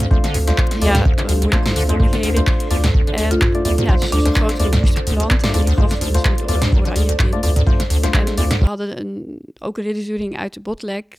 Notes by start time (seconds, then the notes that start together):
Already playing: D4 A4 C5 F5
0.00 D2, closed hi-hat, mid tom
0.11 D2 A3 D4 F4 C5, kick
0.24 D3, snare, closed hi-hat
0.34 D2, open hi-hat
0.48 D2 A3 D4 F4 C5, snare, closed hi-hat
0.58 kick, clap
0.71 snare, closed hi-hat
0.82 D2 E2 A3 D4 F4 D5, open hi-hat
0.95 D2, snare, closed hi-hat, mid tom
1.05 D2, kick
1.18 D3, clap, closed hi-hat
1.29 D2, open hi-hat
1.42 C2, closed hi-hat
1.52 A3 D4 F4 C5, kick, clap
1.66 snare, closed hi-hat, mid tom
1.76 D2 D3, open hi-hat
1.89 F2 A3 D4 F4 C5, closed hi-hat
2.00 D2 A3 D4 F4 C5 D5, kick, mid tom
2.13 D3, snare, closed hi-hat
2.23 D2, open hi-hat
2.36 D2 A3 D4 F4 C5, closed hi-hat
2.47 kick, clap
2.60 closed hi-hat
2.71 D2 E2 A3 D4 F4 D5, open hi-hat
2.84 D2, snare, closed hi-hat, mid tom
2.94 D2, kick
3.07 D3, closed hi-hat
3.18 D2, open hi-hat
3.31 D2 F4, closed hi-hat
3.41 kick, clap, mid tom
3.55 A3 D4 F4 D5, closed hi-hat
3.65 D2 E2 A3 D4 F4 D5, open hi-hat
3.78 D2, closed hi-hat, mid tom
3.89 D2 A3 D4 F4 C5, kick
4.02 D3, snare, closed hi-hat
4.12 D2 D4, open hi-hat
4.25 D2 A3 D4 F4 C5, snare, closed hi-hat
4.36 kick, clap
4.49 snare, closed hi-hat
4.59 D2 E2 A3 D4 F4 D5, open hi-hat
4.73 D2, snare, closed hi-hat, mid tom
4.83 D2, kick
4.96 D3, clap, closed hi-hat
5.07 D2, open hi-hat
5.20 D2, closed hi-hat
5.30 kick, clap
5.44 A3 D4 F4 D5, snare, closed hi-hat, mid tom
5.54 D2 E2 A3 D4 F4 D5, open hi-hat
5.67 D2, closed hi-hat
5.78 D2 A3 D4 F4 C5, kick, mid tom
5.91 D3, snare, closed hi-hat
6.01 D2, open hi-hat
6.14 D2 A3 D4 F4 C5, closed hi-hat
6.25 kick, clap
6.38 closed hi-hat
6.48 D2 E2 A3 D4 F4 D5, open hi-hat
6.62 D2, snare, closed hi-hat, mid tom
6.72 D2, kick
6.85 D3, closed hi-hat
6.96 D2, open hi-hat
7.09 D2, closed hi-hat
7.19 kick, clap, mid tom
7.33 A3 D4 F4 D5, closed hi-hat
7.43 D2 E2 A3 D4 F4 D5, open hi-hat
7.56 D2, closed hi-hat, mid tom
7.67 D2 A3 D4 F4 C5, kick, mid tom
7.80 D3, snare, closed hi-hat
7.90 D2, open hi-hat
8.03 D2 A3 D4 F4 C5, snare, closed hi-hat
8.14 kick, clap
8.27 snare, closed hi-hat
8.38 D2 E2 A3 D4 F4 D5, open hi-hat
8.51 D2, snare, closed hi-hat, mid tom
8.61 D2, kick